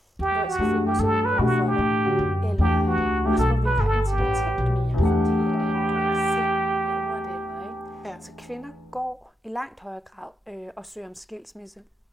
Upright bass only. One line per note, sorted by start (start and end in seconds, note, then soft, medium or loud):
0.19 0.58 E2 medium
0.59 0.98 F#2 medium
0.99 1.38 G2 medium
1.39 1.78 B2 medium
1.78 2.18 A2 medium
2.19 2.58 F#2 medium
2.58 2.97 E2 medium
2.98 3.37 C#2 medium
3.38 3.77 B1 medium
3.77 4.17 G1 medium
4.18 4.57 A1 medium
4.58 4.97 B1 medium
4.98 8.83 E2 medium